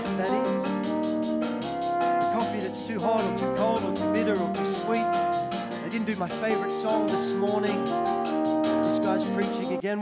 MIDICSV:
0, 0, Header, 1, 6, 480
1, 0, Start_track
1, 0, Key_signature, -3, "major"
1, 0, Tempo, 390371
1, 61, Time_signature, 4, 2, 24, 8
1, 12051, End_track
2, 0, Start_track
2, 0, Title_t, "Tine electric piano"
2, 0, Program_c, 0, 4
2, 257, Control_c, 0, 64, 127
2, 301, Note_on_c, 0, 82, 41
2, 1713, Note_off_c, 0, 82, 0
2, 1998, Control_c, 0, 64, 0
2, 2199, Control_c, 0, 64, 127
2, 2465, Note_on_c, 0, 80, 48
2, 3875, Note_off_c, 0, 80, 0
2, 3919, Control_c, 0, 64, 0
2, 7748, Note_on_c, 0, 74, 36
2, 8001, Control_c, 0, 64, 127
2, 9155, Note_off_c, 0, 74, 0
2, 9680, Control_c, 0, 64, 0
2, 9882, Control_c, 0, 64, 127
2, 9901, Note_on_c, 0, 79, 50
2, 11311, Note_off_c, 0, 79, 0
2, 11597, Control_c, 0, 64, 0
2, 11847, Control_c, 0, 64, 127
2, 12051, End_track
3, 0, Start_track
3, 0, Title_t, "Trombone"
3, 0, Program_c, 1, 57
3, 0, Note_on_c, 1, 58, 77
3, 293, Note_off_c, 1, 58, 0
3, 347, Note_on_c, 1, 60, 91
3, 824, Note_on_c, 1, 62, 79
3, 843, Note_off_c, 1, 60, 0
3, 1057, Note_on_c, 1, 63, 90
3, 1076, Note_off_c, 1, 62, 0
3, 1520, Note_off_c, 1, 63, 0
3, 1543, Note_on_c, 1, 63, 78
3, 1780, Note_on_c, 1, 62, 84
3, 1798, Note_off_c, 1, 63, 0
3, 2018, Note_on_c, 1, 65, 110
3, 2037, Note_off_c, 1, 62, 0
3, 3442, Note_off_c, 1, 65, 0
3, 3700, Note_on_c, 1, 58, 83
3, 4130, Note_off_c, 1, 58, 0
3, 4177, Note_on_c, 1, 60, 96
3, 4662, Note_on_c, 1, 62, 84
3, 4680, Note_off_c, 1, 60, 0
3, 4883, Note_off_c, 1, 62, 0
3, 4904, Note_on_c, 1, 63, 94
3, 5332, Note_off_c, 1, 63, 0
3, 5369, Note_on_c, 1, 65, 84
3, 5581, Note_off_c, 1, 65, 0
3, 5615, Note_on_c, 1, 67, 91
3, 5855, Note_on_c, 1, 65, 103
3, 5873, Note_off_c, 1, 67, 0
3, 7279, Note_off_c, 1, 65, 0
3, 8491, Note_on_c, 1, 63, 93
3, 8746, Note_on_c, 1, 67, 107
3, 8765, Note_off_c, 1, 63, 0
3, 9205, Note_off_c, 1, 67, 0
3, 9231, Note_on_c, 1, 67, 85
3, 9655, Note_off_c, 1, 67, 0
3, 9705, Note_on_c, 1, 65, 95
3, 10189, Note_on_c, 1, 63, 96
3, 10208, Note_off_c, 1, 65, 0
3, 11373, Note_on_c, 1, 58, 91
3, 11391, Note_off_c, 1, 63, 0
3, 11846, Note_on_c, 1, 60, 86
3, 11864, Note_off_c, 1, 58, 0
3, 12051, Note_off_c, 1, 60, 0
3, 12051, End_track
4, 0, Start_track
4, 0, Title_t, "Nylon-string guitar"
4, 0, Program_c, 2, 24
4, 54, Note_on_c, 2, 51, 53
4, 59, Note_on_c, 2, 55, 51
4, 64, Note_on_c, 2, 62, 48
4, 66, Note_on_c, 2, 58, 49
4, 502, Note_off_c, 2, 55, 0
4, 504, Note_off_c, 2, 58, 0
4, 505, Note_off_c, 2, 62, 0
4, 542, Note_on_c, 2, 55, 54
4, 545, Note_on_c, 2, 58, 54
4, 554, Note_on_c, 2, 62, 55
4, 683, Note_off_c, 2, 55, 0
4, 684, Note_off_c, 2, 58, 0
4, 689, Note_off_c, 2, 62, 0
4, 777, Note_on_c, 2, 55, 54
4, 781, Note_on_c, 2, 58, 58
4, 995, Note_off_c, 2, 51, 0
4, 1023, Note_on_c, 2, 46, 56
4, 1703, Note_off_c, 2, 55, 0
4, 1703, Note_off_c, 2, 58, 0
4, 1732, Note_on_c, 2, 53, 58
4, 1737, Note_on_c, 2, 59, 54
4, 1740, Note_on_c, 2, 63, 62
4, 1960, Note_off_c, 2, 46, 0
4, 1985, Note_on_c, 2, 49, 51
4, 2421, Note_off_c, 2, 53, 0
4, 2421, Note_off_c, 2, 59, 0
4, 2424, Note_off_c, 2, 63, 0
4, 2457, Note_on_c, 2, 53, 57
4, 2465, Note_on_c, 2, 59, 55
4, 2472, Note_on_c, 2, 63, 61
4, 2770, Note_off_c, 2, 53, 0
4, 2774, Note_off_c, 2, 59, 0
4, 2776, Note_off_c, 2, 63, 0
4, 2921, Note_off_c, 2, 49, 0
4, 2937, Note_on_c, 2, 44, 54
4, 2940, Note_on_c, 2, 53, 51
4, 2943, Note_on_c, 2, 59, 56
4, 2947, Note_on_c, 2, 63, 70
4, 3863, Note_off_c, 2, 53, 0
4, 3866, Note_off_c, 2, 59, 0
4, 3867, Note_off_c, 2, 63, 0
4, 3878, Note_off_c, 2, 44, 0
4, 3898, Note_on_c, 2, 48, 52
4, 3906, Note_on_c, 2, 58, 47
4, 3907, Note_on_c, 2, 55, 57
4, 3912, Note_on_c, 2, 63, 58
4, 4346, Note_off_c, 2, 55, 0
4, 4347, Note_off_c, 2, 58, 0
4, 4350, Note_off_c, 2, 63, 0
4, 4372, Note_on_c, 2, 55, 48
4, 4378, Note_on_c, 2, 58, 51
4, 4385, Note_on_c, 2, 63, 51
4, 4838, Note_off_c, 2, 48, 0
4, 4861, Note_on_c, 2, 43, 56
4, 5060, Note_off_c, 2, 55, 0
4, 5061, Note_off_c, 2, 58, 0
4, 5066, Note_off_c, 2, 63, 0
4, 5100, Note_on_c, 2, 55, 56
4, 5102, Note_on_c, 2, 58, 57
4, 5107, Note_on_c, 2, 63, 61
4, 5544, Note_off_c, 2, 55, 0
4, 5544, Note_off_c, 2, 58, 0
4, 5548, Note_off_c, 2, 63, 0
4, 5585, Note_on_c, 2, 51, 62
4, 5591, Note_on_c, 2, 56, 65
4, 5595, Note_on_c, 2, 60, 54
4, 5799, Note_off_c, 2, 43, 0
4, 5828, Note_on_c, 2, 41, 53
4, 6267, Note_off_c, 2, 51, 0
4, 6268, Note_off_c, 2, 56, 0
4, 6271, Note_off_c, 2, 60, 0
4, 6309, Note_on_c, 2, 51, 49
4, 6313, Note_on_c, 2, 56, 50
4, 6321, Note_on_c, 2, 60, 59
4, 6762, Note_off_c, 2, 41, 0
4, 6768, Note_off_c, 2, 51, 0
4, 6769, Note_off_c, 2, 56, 0
4, 6773, Note_off_c, 2, 60, 0
4, 6783, Note_on_c, 2, 46, 56
4, 6786, Note_on_c, 2, 53, 50
4, 6795, Note_on_c, 2, 62, 60
4, 6796, Note_on_c, 2, 56, 55
4, 6986, Note_off_c, 2, 53, 0
4, 6988, Note_off_c, 2, 56, 0
4, 6991, Note_off_c, 2, 62, 0
4, 7017, Note_on_c, 2, 53, 60
4, 7024, Note_on_c, 2, 56, 56
4, 7030, Note_on_c, 2, 62, 64
4, 7703, Note_off_c, 2, 53, 0
4, 7705, Note_off_c, 2, 56, 0
4, 7709, Note_off_c, 2, 62, 0
4, 7722, Note_off_c, 2, 46, 0
4, 7745, Note_on_c, 2, 51, 53
4, 7748, Note_on_c, 2, 58, 55
4, 7751, Note_on_c, 2, 62, 55
4, 7753, Note_on_c, 2, 67, 48
4, 7887, Note_off_c, 2, 58, 0
4, 7888, Note_off_c, 2, 62, 0
4, 7890, Note_off_c, 2, 67, 0
4, 7977, Note_on_c, 2, 58, 64
4, 7983, Note_on_c, 2, 62, 61
4, 7992, Note_on_c, 2, 67, 75
4, 8662, Note_off_c, 2, 58, 0
4, 8665, Note_off_c, 2, 62, 0
4, 8668, Note_off_c, 2, 67, 0
4, 8681, Note_off_c, 2, 51, 0
4, 8708, Note_on_c, 2, 58, 61
4, 8709, Note_on_c, 2, 46, 57
4, 8715, Note_on_c, 2, 62, 53
4, 8725, Note_on_c, 2, 67, 61
4, 9182, Note_off_c, 2, 58, 0
4, 9187, Note_off_c, 2, 62, 0
4, 9189, Note_off_c, 2, 67, 0
4, 9430, Note_on_c, 2, 58, 59
4, 9437, Note_on_c, 2, 61, 59
4, 9437, Note_on_c, 2, 67, 66
4, 9642, Note_off_c, 2, 46, 0
4, 9674, Note_on_c, 2, 51, 49
4, 9869, Note_off_c, 2, 58, 0
4, 9871, Note_off_c, 2, 61, 0
4, 9872, Note_off_c, 2, 67, 0
4, 9918, Note_on_c, 2, 58, 65
4, 9924, Note_on_c, 2, 61, 64
4, 9928, Note_on_c, 2, 67, 66
4, 10592, Note_off_c, 2, 58, 0
4, 10594, Note_off_c, 2, 61, 0
4, 10597, Note_off_c, 2, 67, 0
4, 10604, Note_off_c, 2, 51, 0
4, 10626, Note_on_c, 2, 46, 61
4, 10631, Note_on_c, 2, 58, 54
4, 10631, Note_on_c, 2, 61, 54
4, 10639, Note_on_c, 2, 67, 60
4, 11307, Note_off_c, 2, 58, 0
4, 11308, Note_off_c, 2, 61, 0
4, 11310, Note_off_c, 2, 67, 0
4, 11344, Note_on_c, 2, 55, 52
4, 11351, Note_on_c, 2, 60, 57
4, 11361, Note_on_c, 2, 63, 59
4, 11560, Note_off_c, 2, 46, 0
4, 11580, Note_on_c, 2, 44, 52
4, 11784, Note_off_c, 2, 55, 0
4, 11788, Note_off_c, 2, 60, 0
4, 11791, Note_off_c, 2, 63, 0
4, 12051, Note_off_c, 2, 44, 0
4, 12051, End_track
5, 0, Start_track
5, 0, Title_t, "Upright bass"
5, 0, Program_c, 3, 32
5, 65, Note_on_c, 3, 39, 88
5, 735, Note_off_c, 3, 39, 0
5, 788, Note_on_c, 3, 34, 73
5, 1009, Note_off_c, 3, 34, 0
5, 1032, Note_on_c, 3, 34, 91
5, 1474, Note_off_c, 3, 34, 0
5, 1509, Note_on_c, 3, 34, 79
5, 1989, Note_off_c, 3, 34, 0
5, 1989, Note_on_c, 3, 37, 105
5, 2657, Note_off_c, 3, 37, 0
5, 2706, Note_on_c, 3, 32, 81
5, 2928, Note_off_c, 3, 32, 0
5, 2948, Note_on_c, 3, 32, 84
5, 3393, Note_off_c, 3, 32, 0
5, 3424, Note_on_c, 3, 32, 81
5, 3909, Note_off_c, 3, 32, 0
5, 3909, Note_on_c, 3, 36, 98
5, 4578, Note_off_c, 3, 36, 0
5, 4627, Note_on_c, 3, 43, 75
5, 4849, Note_off_c, 3, 43, 0
5, 4867, Note_on_c, 3, 43, 91
5, 5312, Note_off_c, 3, 43, 0
5, 5344, Note_on_c, 3, 43, 91
5, 5827, Note_off_c, 3, 43, 0
5, 5827, Note_on_c, 3, 41, 100
5, 6496, Note_off_c, 3, 41, 0
5, 6540, Note_on_c, 3, 36, 74
5, 6765, Note_off_c, 3, 36, 0
5, 6784, Note_on_c, 3, 34, 85
5, 7260, Note_on_c, 3, 41, 82
5, 7279, Note_off_c, 3, 34, 0
5, 7741, Note_off_c, 3, 41, 0
5, 7741, Note_on_c, 3, 39, 94
5, 8413, Note_off_c, 3, 39, 0
5, 8462, Note_on_c, 3, 34, 74
5, 8686, Note_off_c, 3, 34, 0
5, 8705, Note_on_c, 3, 34, 93
5, 9151, Note_off_c, 3, 34, 0
5, 9178, Note_on_c, 3, 34, 89
5, 9663, Note_off_c, 3, 34, 0
5, 9663, Note_on_c, 3, 39, 89
5, 10334, Note_off_c, 3, 39, 0
5, 10375, Note_on_c, 3, 34, 81
5, 10602, Note_off_c, 3, 34, 0
5, 10622, Note_on_c, 3, 34, 95
5, 11068, Note_off_c, 3, 34, 0
5, 11096, Note_on_c, 3, 34, 86
5, 11579, Note_off_c, 3, 34, 0
5, 11579, Note_on_c, 3, 32, 98
5, 12051, Note_off_c, 3, 32, 0
5, 12051, End_track
6, 0, Start_track
6, 0, Title_t, "Drums"
6, 62, Note_on_c, 9, 37, 53
6, 62, Note_on_c, 9, 42, 54
6, 65, Note_on_c, 9, 36, 53
6, 185, Note_off_c, 9, 37, 0
6, 185, Note_off_c, 9, 42, 0
6, 188, Note_off_c, 9, 36, 0
6, 304, Note_on_c, 9, 42, 43
6, 427, Note_off_c, 9, 42, 0
6, 544, Note_on_c, 9, 42, 40
6, 667, Note_off_c, 9, 42, 0
6, 785, Note_on_c, 9, 37, 52
6, 785, Note_on_c, 9, 42, 37
6, 908, Note_off_c, 9, 37, 0
6, 908, Note_off_c, 9, 42, 0
6, 1023, Note_on_c, 9, 42, 53
6, 1027, Note_on_c, 9, 36, 51
6, 1146, Note_off_c, 9, 42, 0
6, 1150, Note_off_c, 9, 36, 0
6, 1263, Note_on_c, 9, 42, 41
6, 1386, Note_off_c, 9, 42, 0
6, 1502, Note_on_c, 9, 42, 46
6, 1625, Note_off_c, 9, 42, 0
6, 1747, Note_on_c, 9, 36, 54
6, 1747, Note_on_c, 9, 37, 58
6, 1747, Note_on_c, 9, 42, 42
6, 1870, Note_off_c, 9, 36, 0
6, 1870, Note_off_c, 9, 37, 0
6, 1870, Note_off_c, 9, 42, 0
6, 1985, Note_on_c, 9, 42, 55
6, 1987, Note_on_c, 9, 36, 52
6, 2108, Note_off_c, 9, 42, 0
6, 2110, Note_off_c, 9, 36, 0
6, 2229, Note_on_c, 9, 42, 47
6, 2351, Note_off_c, 9, 42, 0
6, 2469, Note_on_c, 9, 37, 53
6, 2469, Note_on_c, 9, 42, 43
6, 2592, Note_off_c, 9, 37, 0
6, 2592, Note_off_c, 9, 42, 0
6, 2712, Note_on_c, 9, 42, 41
6, 2835, Note_off_c, 9, 42, 0
6, 2946, Note_on_c, 9, 36, 55
6, 2946, Note_on_c, 9, 37, 57
6, 2946, Note_on_c, 9, 42, 57
6, 3069, Note_off_c, 9, 36, 0
6, 3069, Note_off_c, 9, 37, 0
6, 3069, Note_off_c, 9, 42, 0
6, 3191, Note_on_c, 9, 42, 43
6, 3314, Note_off_c, 9, 42, 0
6, 3426, Note_on_c, 9, 42, 42
6, 3549, Note_off_c, 9, 42, 0
6, 3669, Note_on_c, 9, 42, 39
6, 3792, Note_off_c, 9, 42, 0
6, 3905, Note_on_c, 9, 36, 53
6, 3906, Note_on_c, 9, 37, 52
6, 3906, Note_on_c, 9, 42, 52
6, 4028, Note_off_c, 9, 36, 0
6, 4029, Note_off_c, 9, 37, 0
6, 4029, Note_off_c, 9, 42, 0
6, 4149, Note_on_c, 9, 42, 42
6, 4272, Note_off_c, 9, 42, 0
6, 4387, Note_on_c, 9, 42, 42
6, 4510, Note_off_c, 9, 42, 0
6, 4622, Note_on_c, 9, 37, 56
6, 4622, Note_on_c, 9, 42, 43
6, 4745, Note_off_c, 9, 37, 0
6, 4745, Note_off_c, 9, 42, 0
6, 4861, Note_on_c, 9, 42, 49
6, 4863, Note_on_c, 9, 36, 58
6, 4984, Note_off_c, 9, 42, 0
6, 4986, Note_off_c, 9, 36, 0
6, 5102, Note_on_c, 9, 42, 41
6, 5225, Note_off_c, 9, 42, 0
6, 5346, Note_on_c, 9, 42, 44
6, 5469, Note_off_c, 9, 42, 0
6, 5586, Note_on_c, 9, 36, 55
6, 5587, Note_on_c, 9, 37, 52
6, 5587, Note_on_c, 9, 42, 40
6, 5709, Note_off_c, 9, 36, 0
6, 5710, Note_off_c, 9, 37, 0
6, 5710, Note_off_c, 9, 42, 0
6, 5826, Note_on_c, 9, 36, 49
6, 5827, Note_on_c, 9, 42, 50
6, 5949, Note_off_c, 9, 36, 0
6, 5950, Note_off_c, 9, 42, 0
6, 6067, Note_on_c, 9, 42, 46
6, 6190, Note_off_c, 9, 42, 0
6, 6304, Note_on_c, 9, 37, 57
6, 6304, Note_on_c, 9, 42, 43
6, 6427, Note_off_c, 9, 37, 0
6, 6427, Note_off_c, 9, 42, 0
6, 6543, Note_on_c, 9, 42, 44
6, 6666, Note_off_c, 9, 42, 0
6, 6779, Note_on_c, 9, 37, 58
6, 6779, Note_on_c, 9, 42, 61
6, 6782, Note_on_c, 9, 36, 57
6, 6902, Note_off_c, 9, 37, 0
6, 6902, Note_off_c, 9, 42, 0
6, 6905, Note_off_c, 9, 36, 0
6, 7018, Note_on_c, 9, 42, 38
6, 7141, Note_off_c, 9, 42, 0
6, 7262, Note_on_c, 9, 42, 41
6, 7385, Note_off_c, 9, 42, 0
6, 7500, Note_on_c, 9, 42, 39
6, 7623, Note_off_c, 9, 42, 0
6, 7742, Note_on_c, 9, 36, 55
6, 7742, Note_on_c, 9, 37, 48
6, 7742, Note_on_c, 9, 42, 53
6, 7865, Note_off_c, 9, 36, 0
6, 7865, Note_off_c, 9, 37, 0
6, 7865, Note_off_c, 9, 42, 0
6, 7983, Note_on_c, 9, 42, 40
6, 8106, Note_off_c, 9, 42, 0
6, 8221, Note_on_c, 9, 42, 38
6, 8344, Note_off_c, 9, 42, 0
6, 8462, Note_on_c, 9, 37, 51
6, 8462, Note_on_c, 9, 42, 41
6, 8585, Note_off_c, 9, 37, 0
6, 8585, Note_off_c, 9, 42, 0
6, 8703, Note_on_c, 9, 36, 61
6, 8704, Note_on_c, 9, 42, 53
6, 8826, Note_off_c, 9, 36, 0
6, 8827, Note_off_c, 9, 42, 0
6, 8942, Note_on_c, 9, 42, 39
6, 9065, Note_off_c, 9, 42, 0
6, 9184, Note_on_c, 9, 42, 42
6, 9307, Note_off_c, 9, 42, 0
6, 9423, Note_on_c, 9, 36, 51
6, 9423, Note_on_c, 9, 37, 58
6, 9423, Note_on_c, 9, 42, 44
6, 9546, Note_off_c, 9, 36, 0
6, 9546, Note_off_c, 9, 37, 0
6, 9546, Note_off_c, 9, 42, 0
6, 9662, Note_on_c, 9, 42, 52
6, 9663, Note_on_c, 9, 36, 58
6, 9785, Note_off_c, 9, 42, 0
6, 9786, Note_off_c, 9, 36, 0
6, 9901, Note_on_c, 9, 42, 43
6, 10024, Note_off_c, 9, 42, 0
6, 10141, Note_on_c, 9, 37, 58
6, 10141, Note_on_c, 9, 42, 41
6, 10264, Note_off_c, 9, 37, 0
6, 10264, Note_off_c, 9, 42, 0
6, 10382, Note_on_c, 9, 42, 42
6, 10505, Note_off_c, 9, 42, 0
6, 10619, Note_on_c, 9, 37, 57
6, 10619, Note_on_c, 9, 42, 57
6, 10622, Note_on_c, 9, 36, 55
6, 10742, Note_off_c, 9, 37, 0
6, 10742, Note_off_c, 9, 42, 0
6, 10744, Note_off_c, 9, 36, 0
6, 10857, Note_on_c, 9, 42, 44
6, 10980, Note_off_c, 9, 42, 0
6, 11097, Note_on_c, 9, 42, 46
6, 11220, Note_off_c, 9, 42, 0
6, 11340, Note_on_c, 9, 42, 45
6, 11463, Note_off_c, 9, 42, 0
6, 11575, Note_on_c, 9, 37, 53
6, 11575, Note_on_c, 9, 42, 51
6, 11578, Note_on_c, 9, 36, 57
6, 11698, Note_off_c, 9, 37, 0
6, 11698, Note_off_c, 9, 42, 0
6, 11701, Note_off_c, 9, 36, 0
6, 11817, Note_on_c, 9, 42, 47
6, 11940, Note_off_c, 9, 42, 0
6, 12051, End_track
0, 0, End_of_file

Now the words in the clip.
that is. The coffee that's too hot or too cold or too bitter or too sweet. They didn't do my favorite song this morning. This guy's preaching again.